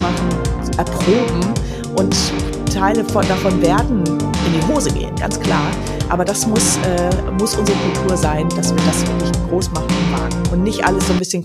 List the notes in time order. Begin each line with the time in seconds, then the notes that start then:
Already playing: C3 A#3 F4 C5
0.03 A#1
0.17 A#1, closed hi-hat
0.31 A#1, closed hi-hat
0.45 A#1, kick, closed hi-hat
0.59 A#1
0.73 kick, closed hi-hat
0.87 A#1, closed hi-hat
1.00 A#1, snare, closed hi-hat
1.14 A#2
1.28 A#1, closed hi-hat
1.42 A#2, closed hi-hat
1.56 G1 D3 G4 D5, kick, closed hi-hat
1.70 G1
1.84 closed hi-hat
1.98 G1, closed hi-hat
2.12 D2, snare, closed hi-hat
2.25 G1
2.39 G1, kick, closed hi-hat
2.53 G1, closed hi-hat
2.67 G1, kick, closed hi-hat
2.81 G1
2.95 closed hi-hat
3.09 G1, closed hi-hat
3.22 G1, snare, closed hi-hat
3.36 G1
3.50 G1, closed hi-hat
3.64 G1, closed hi-hat
3.78 G1 A4, kick, closed hi-hat
3.92 G1
4.06 closed hi-hat
4.20 G1, closed hi-hat
4.33 D2, snare, closed hi-hat
4.48 G1
4.61 G1, closed hi-hat
4.75 G1, closed hi-hat
4.89 G1, kick, closed hi-hat
5.03 G1
5.17 kick, closed hi-hat
5.31 G1, closed hi-hat
5.45 G1, snare, closed hi-hat
5.59 G1
5.72 G1, closed hi-hat
5.86 G1, closed hi-hat
6.00 C2 D#3 C4 G4 C5, kick, closed hi-hat
6.14 C2
6.28 closed hi-hat
6.42 C2, closed hi-hat
6.56 G1, snare, closed hi-hat
6.70 C2
6.84 C2, kick, closed hi-hat
6.98 C2, closed hi-hat
7.12 C2, kick, closed hi-hat
7.26 C2
7.39 closed hi-hat
7.53 C2, closed hi-hat
7.67 C2, snare, closed hi-hat
7.81 C2
7.95 C2, closed hi-hat
8.09 C2, closed hi-hat
8.23 A#1 F3 A#4, kick, closed hi-hat
8.37 A#1
8.51 closed hi-hat
8.64 A#1, closed hi-hat
8.78 F2, snare, closed hi-hat
8.92 A#1
9.06 A#1, closed hi-hat
9.20 A#1, closed hi-hat
9.34 A#1, kick, closed hi-hat
9.48 A#1
9.62 kick, closed hi-hat
9.75 A#1, closed hi-hat
9.89 A#1, snare, closed hi-hat
10.03 A#1
10.17 A#1, closed hi-hat
10.31 A#1, closed hi-hat
10.45 G1 G3 D4 D5, kick, closed hi-hat
10.59 G1
10.73 closed hi-hat
10.87 G1, closed hi-hat
11.01 D2, snare, closed hi-hat
11.15 G1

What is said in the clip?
machen, erproben und Teile davon werden in die Hose gehen, ganz klar. Aber das muss, äh, muss unsere Kultur sein, dass wir das wirklich groß machen und wagen. Und nicht alles so ein bisschen